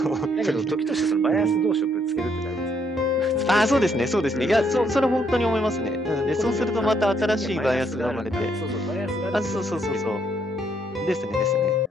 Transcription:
0.00 2.16 D#3 medium
0.00 0.17 D#4 soft
0.00 2.17 G4 medium
0.19 0.96 D#4 soft
0.98 2.12 D#4 soft
1.38 2.12 A#4 soft
2.16 5.28 F2 medium
2.16 2.96 F4 medium
2.57 4.52 C4 soft
2.97 3.73 C5 medium
3.35 5.25 G#3 medium
3.74 5.28 A#4 loud
4.52 4.89 G#4 medium
4.89 5.67 G4 medium
5.28 8.30 F2 medium
5.28 6.42 F4 medium
5.68 6.05 C4 soft
6.05 6.81 G#4 medium
6.43 8.26 G#3 medium
6.43 8.31 F4 medium
6.81 8.31 C4 medium
8.31 11.29 G2 medium
8.31 9.08 F4 medium
8.69 11.29 B3 soft
9.08 9.82 B4 medium
9.44 11.29 G3 medium
9.83 10.58 A4 medium
10.58 10.95 G4 medium
10.95 11.33 B4 loud
11.34 11.86 C3 medium
11.34 11.86 C5 loud

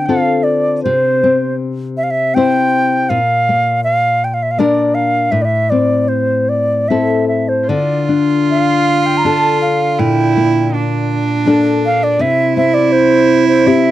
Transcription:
0.00 0.84 D3 medium
0.06 1.23 C4 soft
0.06 0.93 F4 soft
0.06 0.93 A4 medium
0.06 0.45 F5 medium
0.43 0.83 D5 medium
0.83 3.10 C3 medium
0.83 1.56 C5 medium
1.24 2.35 C4 medium
1.97 2.05 E5 medium
2.03 2.12 F5 medium
2.11 2.36 E5 medium
2.34 3.18 C4 medium
2.34 3.19 E4 medium
2.34 3.19 C5 medium
2.34 3.11 G5 loud
3.09 5.31 A#2 medium
3.09 3.83 F5 loud
3.49 4.57 A#3 medium
3.84 4.26 F5 medium
4.24 4.35 G5 medium
4.34 4.44 F5 medium
4.43 4.53 E5 medium
4.51 4.60 F5 medium
4.59 5.40 A#3 medium
4.59 5.40 D4 medium
4.59 5.41 A#4 medium
4.59 4.96 D5 medium
4.95 5.33 F5 medium
5.31 7.69 A2 medium
5.31 5.43 E5 medium
5.42 5.46 D5 medium
5.42 5.71 E5 medium
5.70 6.89 C4 soft
5.70 6.10 D5 medium
6.08 6.51 C5 medium
6.49 6.90 D5 medium
6.88 7.77 C4 soft
6.88 8.12 E4 soft
6.88 9.26 A4 soft
6.88 7.28 E5 medium
7.28 7.50 E5 medium
7.49 7.70 C5 medium
7.67 11.19 D3 medium
7.67 10.00 F4 medium
7.67 8.08 D5 medium
8.09 9.24 D4 soft
8.51 9.08 F5 medium
9.06 9.19 G5 medium
9.17 9.26 A#5 medium
9.25 10.36 D4 soft
9.25 10.40 A4 medium
9.25 9.61 A5 medium
9.62 10.01 F5 medium
9.99 12.20 A#2 medium
9.99 10.75 E4 medium
9.99 10.73 G5 medium
10.37 11.45 A#3 medium
10.74 12.22 D4 medium
11.46 12.27 A#3 medium
11.46 12.28 D4 medium
11.46 12.28 A4 medium
11.86 12.05 F5 medium
12.03 12.23 D5 medium
12.19 13.91 C3 medium
12.19 13.91 E4 loud
12.19 12.56 E5 medium
12.57 13.66 C4 soft
12.57 12.75 E5 medium
12.74 12.94 D5 medium
12.92 13.48 C5 medium
13.48 13.69 C5 medium
13.67 13.91 C4 medium
13.67 13.91 E4 soft
13.67 13.91 G4 medium
13.67 13.91 E5 medium

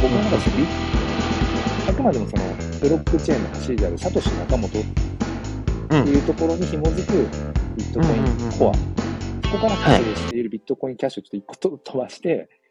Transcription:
0.00 0.17 E1 loud
0.00 0.44 G3 loud
0.00 0.23 B3 loud
0.00 0.22 E4 loud
0.00 1.86 G4 medium
0.00 0.21 G4 loud
0.00 1.86 E5 medium
0.00 1.87 D6 loud
0.21 0.39 E1 loud
0.21 0.45 B3 medium
0.21 0.46 E4 medium
0.21 0.47 G4 medium
0.21 open hi-hat medium
0.45 0.64 E1 medium
0.45 1.40 G3 medium
0.45 1.18 B3 medium
0.45 1.17 E4 loud
0.45 1.15 G4 medium
0.45 kick loud
0.45 snare loud
0.45 open hi-hat medium
0.69 0.88 E1 medium
0.69 open hi-hat medium
0.94 1.12 D2 medium
0.94 kick loud
0.94 snare medium
1.07 snare medium
1.17 1.36 E1 medium
1.17 1.41 B3 medium
1.17 1.41 E4 medium
1.17 1.42 G4 medium
1.17 snare medium
1.30 snare medium
1.41 1.59 E1 loud
1.41 1.87 G3 medium
1.41 1.66 B3 loud
1.41 1.65 E4 loud
1.41 1.63 G4 loud
1.41 kick loud
1.41 snare medium
1.54 snare medium
1.65 1.83 G#1 medium
1.65 1.88 B3 medium
1.65 1.87 E4 medium
1.65 1.87 G4 medium
1.65 snare loud
1.78 snare medium
1.89 2.06 A1 loud
1.89 kick loud
1.89 closed hi-hat medium
2.11 2.28 A1 medium
2.11 closed hi-hat medium
2.36 2.53 A1 medium
2.36 kick medium
2.36 snare loud
2.36 closed hi-hat medium
2.59 2.76 E2 medium
2.59 closed hi-hat medium
2.72 closed hi-hat medium
2.82 2.99 D2 medium
2.82 closed hi-hat medium
3.06 3.24 D2 medium
3.06 kick loud
3.06 closed hi-hat medium
3.18 closed hi-hat medium
3.29 3.47 D2 medium
3.29 snare loud
3.29 closed hi-hat medium
3.52 3.70 D2 medium
3.52 closed hi-hat medium
3.78 3.95 E1 loud
3.78 kick loud
3.78 closed hi-hat medium
4.01 4.18 E1 medium
4.01 closed hi-hat medium
4.15 snare soft
4.25 4.43 G1 medium
4.25 kick medium
4.25 snare loud
4.25 closed hi-hat medium
4.49 4.66 F#1 medium
4.49 kick loud
4.49 closed hi-hat medium
4.62 closed hi-hat medium
4.73 4.90 F#1 medium
4.73 closed hi-hat medium
4.97 5.14 F#1 medium
4.97 kick medium
4.97 closed hi-hat medium
5.20 5.37 F#1 medium
5.20 snare loud
5.20 closed hi-hat medium
5.43 5.60 G#1 medium
5.43 closed hi-hat medium
5.67 5.84 A1 loud
5.67 kick loud
5.67 closed hi-hat medium
5.91 6.08 A1 medium
5.91 closed hi-hat medium
6.04 snare soft
6.14 6.31 A1 medium
6.14 kick medium
6.14 snare loud
6.14 closed hi-hat medium
6.37 6.55 E2 medium
6.37 closed hi-hat medium
6.49 closed hi-hat medium
6.61 6.79 D2 medium
6.61 closed hi-hat medium
6.85 7.02 D2 medium
6.85 kick medium
6.85 closed hi-hat medium
6.97 closed hi-hat medium
7.08 7.25 D2 medium
7.08 snare loud
7.08 closed hi-hat medium
7.32 7.50 D2 medium
7.32 closed hi-hat medium
7.55 7.73 E1 loud
7.55 kick loud
7.55 closed hi-hat medium
7.79 7.96 E1 medium
7.79 closed hi-hat medium
8.02 8.20 G1 medium
8.02 kick medium
8.02 snare loud
8.02 closed hi-hat medium
8.26 8.44 F#1 medium
8.26 kick loud
8.26 closed hi-hat medium
8.39 closed hi-hat medium
8.49 8.67 F#1 medium
8.49 closed hi-hat medium
8.73 8.91 F#1 medium
8.73 kick medium
8.73 closed hi-hat medium
8.96 9.14 F#1 medium
8.96 snare loud
8.96 closed hi-hat medium
9.21 9.38 F#1 medium
9.21 closed hi-hat medium
9.44 9.62 A1 medium
9.44 9.68 A3 medium
9.44 10.31 A3 medium
9.44 10.31 C4 medium
9.44 10.31 B4 loud
9.44 kick loud
9.44 closed hi-hat medium
9.68 9.85 A1 medium
9.68 10.14 A3 medium
9.68 closed hi-hat medium
9.92 10.09 A1 medium
9.92 10.31 C4 medium
9.92 kick medium
9.92 snare loud
9.92 closed hi-hat medium
10.15 10.31 E2 medium
10.15 10.31 A3 medium
10.15 closed hi-hat medium
10.28 closed hi-hat medium

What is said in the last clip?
僕の中でそのビあくまでもそのブロックチェーンの走りであるサトシ・ナカモトっていうところに紐づくビットコインコア、そこから派生しているビットコインキャッシュをちょっと一個と飛ばして、